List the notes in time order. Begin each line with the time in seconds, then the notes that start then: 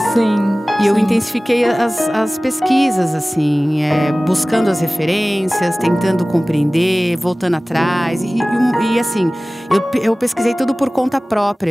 0.00 B2 G#3
0.04 C#4 A#4 A#5
0.09 D#4
0.68 G#4 G#5
1.63 F4 F5
1.98 D#4 D#5
2.62 F#4 F#5
3.90 F2 D#3 G#3 B3 D#4 D#5
4.53 F4 F5
5.51 G#4 G#5
5.79 A#2 F3
5.84 G#3 A#4 A#5
5.90 D4
7.72 D#2 C#3
7.79 F#3 F4
8.40 G#4 G#5
8.73 A#4 A#5
9.71 C#5 C#6
10.37 F4 F5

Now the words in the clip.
Sim. E eu sim. intensifiquei as, as pesquisas, assim, é, buscando as referências, tentando compreender, voltando atrás. E, e e, assim, eu, eu pesquisei tudo por conta própria.